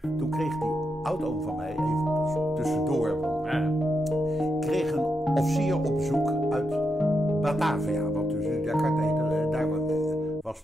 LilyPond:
<<
  \new Staff \with { instrumentName = "Steel tongue drum" } { \time 6/8 \key ees \dorian \tempo 4. = 69 << { r8 bes''8 aes''4. ges''8 | bes''8 ees''4 ges''4 f''8~ | f''8 ees''4 ges''4 f''8 | aes''8 des''4 f''4 ees''8 |
ees''8 aes'4 c''4 bes'8 | bes''8 ees''4. r4 | } \\ { ees'4 bes'4 ees'4 | ees'4 bes'4 bes'4 | ees'4 bes'4 bes'4 | des'4 aes'4 aes'4 |
aes4 ees'4 ees'4 | ees'4 bes'4 bes'4 | } >> }
  \new Staff \with { instrumentName = "Steel tongue drum" } { \clef bass \time 6/8 \key ees \dorian ees2. | ees8 r4 ees'4. | ees8 r4 ees'4. | ees8 r4 ees'4. |
ees8 r4 ees'4. | ees8 r4 ees'4. | }
>>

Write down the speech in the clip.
Toen kreeg die oud-oom van mij, even dat is tussendoor, want Ja, kreeg een officier op bezoek uit Batavia, wat dus nu Jakarta heette. Daar eh, was